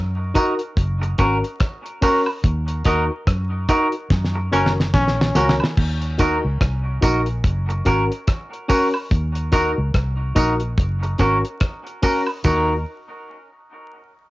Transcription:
Already playing: fingered electric bass F#2
0.35 reed electric piano D#4 F#4 A#4, clean electric guitar D#4 F#4 A#4, kick, closed hi-hat, tambourine
0.59 closed hi-hat
0.77 fingered electric bass F#1, kick, closed hi-hat
1.02 muted clean electric guitar stroke, closed hi-hat
1.18 fingered electric bass G#1, reed electric piano C#4 F#4 A#4, clean electric guitar C#4 F#4 A#4, kick, closed hi-hat, tambourine
1.44 closed hi-hat
1.60 kick, cross-stick, closed hi-hat
1.86 closed hi-hat
2.02 reed electric piano C#4 F#4 A#4, clean electric guitar C#4 F#4 A#4, kick, open hi-hat, tambourine
2.26 high woodblock
2.44 fingered electric bass D#2, kick, closed hi-hat
2.68 closed hi-hat
2.85 fingered electric bass D#2, reed electric piano D#4 F#4 A#4, clean electric guitar D#4 F#4 A#4, kick, closed hi-hat, tambourine
3.27 fingered electric bass F#2, kick, cross-stick, closed hi-hat
3.69 reed electric piano D#4 F#4 A#4, clean electric guitar D#4 F#4 A#4, kick, closed hi-hat, tambourine
3.92 closed hi-hat
4.10 fingered electric bass F#2, kick, snare
4.24 snare
4.36 muted clean electric guitar stroke
4.52 fingered electric bass F#1, reed electric piano C#4 F#4 A#4, trombone C#4, clean electric guitar C#4 F#4 A#4, tambourine
4.66 snare
4.80 snare
4.94 fingered electric bass A#1, trombone C#4, kick, snare
5.08 snare
5.21 snare
5.35 fingered electric bass C#2, reed electric piano C#4 F#4 A#4, clean electric guitar C#4 F#4 A#4, snare, tambourine
5.49 snare
5.60 snare, high woodblock
5.77 fingered electric bass D#2, kick, crash
6.02 closed hi-hat
6.18 reed electric piano D#4 F#4 A#4, clean electric guitar D#4 F#4 A#4, kick, closed hi-hat, tambourine
6.44 fingered electric bass C#2
6.61 fingered electric bass C2, kick, cross-stick, closed hi-hat
7.01 fingered electric bass A#1, reed electric piano D#4 F#4 A#4, clean electric guitar D#4 F#4 A#4, kick, closed hi-hat, tambourine
7.26 closed hi-hat
7.44 fingered electric bass F#1, kick, closed hi-hat
7.69 muted clean electric guitar stroke, closed hi-hat
7.85 fingered electric bass G#1, reed electric piano C#4 F#4 A#4, clean electric guitar C#4 F#4 A#4, kick, closed hi-hat, tambourine
8.12 closed hi-hat
8.27 kick, cross-stick, closed hi-hat
8.53 closed hi-hat
8.68 reed electric piano C#4 F#4 A#4, clean electric guitar C#4 F#4 A#4, kick, open hi-hat, tambourine
8.94 high woodblock
9.11 fingered electric bass D#2, kick, closed hi-hat
9.35 closed hi-hat
9.52 reed electric piano D#4 F#4 A#4, clean electric guitar D#4 F#4 A#4, kick, closed hi-hat, tambourine
9.78 fingered electric bass C#2
9.94 fingered electric bass C2, kick, cross-stick, closed hi-hat
10.35 fingered electric bass A#1, reed electric piano D#4 F#4 A#4, clean electric guitar D#4 F#4 A#4, kick, closed hi-hat, tambourine
10.60 closed hi-hat
10.78 fingered electric bass F#1, kick, closed hi-hat
11.03 muted clean electric guitar stroke, closed hi-hat
11.18 fingered electric bass G#1, reed electric piano C#4 F#4 A#4, clean electric guitar C#4 F#4 A#4, kick, closed hi-hat, tambourine
11.45 closed hi-hat
11.60 kick, cross-stick, closed hi-hat
11.87 closed hi-hat
12.02 reed electric piano C#4 F#4 A#4, clean electric guitar C#4 F#4 A#4, kick, open hi-hat, tambourine
12.27 high woodblock
12.44 fingered electric bass D#2, reed electric piano D#4 F#4 A#4, clean electric guitar D#4 F#4 A#4, kick, floor tom, china, tambourine

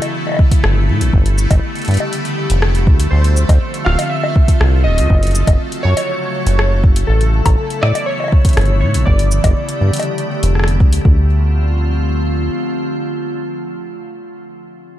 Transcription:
Already playing: ambient pad C#3 E3 A3 B3 E4, synth texture A3 A4
0.02 closed hi-hat, high bongo
0.27 high bongo
0.29 high bongo
0.32 high bongo
0.34 high bongo
0.37 kick, high bongo
0.51 kick, closed hi-hat
0.64 acid bass G1, cross-stick
0.89 acid bass A2
1.01 acid bass A1, closed hi-hat
1.13 acid bass G1, ambient pad D3 G3 A3 B3 G4, kick
1.26 closed hi-hat
1.38 cabasa
1.51 acid bass G1, kick, closed hi-hat, high bongo
1.75 closed hi-hat
1.79 closed hi-hat
1.82 closed hi-hat
1.85 closed hi-hat
1.88 acid bass G2, closed hi-hat
1.91 closed hi-hat
1.94 closed hi-hat
1.97 closed hi-hat, high bongo
2.13 closed hi-hat
2.25 closed hi-hat
2.50 acid bass F1, closed hi-hat
2.62 cross-stick
2.75 closed hi-hat
2.87 acid bass D2, kick
3.00 closed hi-hat
3.11 acid bass D2, ambient pad F3 C4 F4, synth keys C5
3.24 closed hi-hat
3.37 cabasa
3.49 acid bass D2, kick, closed hi-hat, high bongo
3.74 closed hi-hat
3.85 acid bass D1, synth keys F5, cross-stick
3.99 closed hi-hat, high bongo
4.09 synth keys E5
4.24 high bongo
4.36 kick
4.48 kick, closed hi-hat
4.61 acid bass C2, cross-stick
4.84 acid bass D1, synth keys D#5
4.98 acid bass D2, closed hi-hat
5.10 acid bass F#1, ambient pad C#3 F#3 A3 F#4, kick
5.23 closed hi-hat
5.27 closed hi-hat
5.31 closed hi-hat
5.35 cabasa
5.47 acid bass F#1, kick, closed hi-hat, high bongo
5.72 closed hi-hat
5.83 acid bass F#2, synth keys C#5
5.97 closed hi-hat, high bongo
6.46 acid bass F#1, closed hi-hat
6.59 cross-stick
6.84 kick
6.96 closed hi-hat
7.07 acid bass A1, ambient pad E3 B3 E4, synth keys A4
7.21 closed hi-hat
7.46 acid bass A1, kick, closed hi-hat, high bongo
7.70 closed hi-hat
7.81 acid bass A2, synth keys D5, cross-stick
7.95 closed hi-hat, high bongo
8.06 synth keys C#5
8.20 high bongo
8.24 high bongo
8.28 high bongo
8.32 kick
8.45 kick, closed hi-hat
8.49 closed hi-hat
8.53 closed hi-hat
8.57 acid bass G1, cross-stick, closed hi-hat
8.61 closed hi-hat
8.65 closed hi-hat
8.81 acid bass A2, synth keys C#5
8.94 acid bass A1, closed hi-hat
9.05 acid bass G1, ambient pad D3 G3 A3 G4, synth keys D5, kick
9.19 closed hi-hat
9.31 cabasa
9.44 acid bass G1, kick, closed hi-hat, high bongo
9.69 closed hi-hat
9.81 acid bass G2
9.93 closed hi-hat
9.97 closed hi-hat, high bongo
10.18 closed hi-hat
10.43 acid bass F1, closed hi-hat
10.55 cross-stick
10.59 cross-stick
10.64 cross-stick
10.68 closed hi-hat
10.80 acid bass D2, kick
10.93 closed hi-hat
11.05 acid bass D2, ambient pad D3 F3 A3 C4 F4, kick

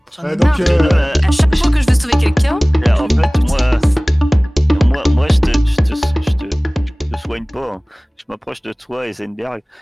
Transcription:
0.42 synth arpeggio sound D4, kick
0.66 fm bass D2, closed hi-hat, high woodblock
0.80 synth arpeggio sound D4, percussion blips
0.91 kick
1.15 fm bass D2, closed hi-hat
1.28 synth arpeggio sound D4
1.39 kick
1.53 fm bass D1, percussion blips, high woodblock
1.64 fm bass A1, synth arpeggio sound D4, closed hi-hat
1.88 kick
2.12 fm bass D2, synth arpeggio sound D4, closed hi-hat, cowbell
2.26 percussion blips
2.37 kick, high woodblock
2.50 synth arpeggio sound D4
2.61 fm bass D2, closed hi-hat
2.75 percussion blips
2.86 kick
2.99 synth arpeggio sound D4
3.10 fm bass D2, closed hi-hat
3.23 cowbell, high woodblock
3.35 synth arpeggio sound D4, kick
3.48 fm bass D1
3.59 fm bass A1, closed hi-hat
3.72 percussion blips
3.83 synth arpeggio sound D4, kick
3.97 percussion blips
4.08 fm bass D2, closed hi-hat, high woodblock
4.21 synth arpeggio sound D4
4.32 kick
4.57 fm bass D2, closed hi-hat
4.70 synth arpeggio sound D4, percussion blips
4.81 kick
4.94 high woodblock
5.05 fm bass D2, synth arpeggio sound D4, closed hi-hat
5.30 kick
5.43 fm bass D1, percussion blips
5.54 fm bass A1, synth arpeggio sound D4, closed hi-hat
5.78 kick, high woodblock
5.92 synth arpeggio sound D4
6.03 fm bass D2, closed hi-hat, cowbell
6.16 percussion blips
6.27 kick
6.41 synth arpeggio sound D4
6.52 fm bass D2, closed hi-hat
6.65 percussion blips, high woodblock
6.76 synth arpeggio sound D4, kick
7.00 fm bass D2, closed hi-hat
7.14 cowbell
7.25 synth arpeggio sound D4, kick
7.38 fm bass D1
7.49 fm bass A1, synth arpeggio sound D4, closed hi-hat, high woodblock
7.63 synth arpeggio sound E4, percussion blips
7.73 synth arpeggio sound F4, kick
7.87 percussion blips
7.98 fm bass D2, closed hi-hat
8.11 synth arpeggio sound D4

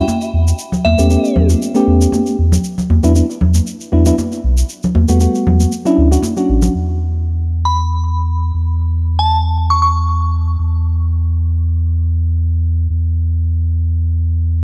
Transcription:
0.08 high conga, shaker
0.21 shaker
0.33 sub bass E2
0.48 shaker
0.59 shaker
0.72 low conga, shaker
0.85 sub bass E2, synth bell E5, high conga
0.98 sub bass E2, fm electric piano A3 B3 C#4 G4, shaker
1.10 fm electric piano A3 B3 C#4 G4, shaker
1.25 shaker
1.36 sub bass E2, low conga
1.49 high conga, shaker
1.62 shaker
1.75 fm electric piano A3 B3 C#4 G4, shaker
1.87 sub bass E2
2.01 shaker
2.12 high conga, shaker
2.26 shaker
2.39 sub bass E2
2.52 low conga, shaker
2.64 shaker
2.78 low conga, shaker
2.90 sub bass E2, high conga
3.03 sub bass E2, fm electric piano F#3 B3 D4 E4, shaker
3.15 fm electric piano F#3 B3 D4 E4, shaker
3.30 shaker
3.41 sub bass E2, low conga
3.54 high conga, shaker
3.67 shaker
3.80 shaker
3.92 sub bass E2, fm electric piano F#3 B3 D4 E4
4.06 fm electric piano F#3 B3 D4 E4, shaker
4.18 high conga, shaker
4.32 shaker
4.44 sub bass B1
4.57 shaker
4.69 shaker
4.83 low conga, shaker
4.95 sub bass E2, high conga
5.08 sub bass E2, fm electric piano G3 A3 B3 F#4, shaker
5.20 fm electric piano G3 A3 B3 F#4, shaker
5.35 shaker
5.46 sub bass E2, low conga
5.60 high conga, shaker
5.72 shaker
5.85 fm electric piano F#3 C#4 D4 E4, shaker
5.98 sub bass D2
6.11 fm electric piano F#3 C#4 D4 F#4, shaker
6.22 high conga, shaker
6.37 fm electric piano F#3 C#4 D4 F#4, shaker
6.49 sub bass A1
6.62 low conga, shaker
6.74 sub bass E2
7.65 synth bell B5
8.54 sub bass E2
9.19 synth bell A5
9.70 synth bell C#6
9.82 synth bell C#6
10.59 sub bass E2
12.90 sub bass E2

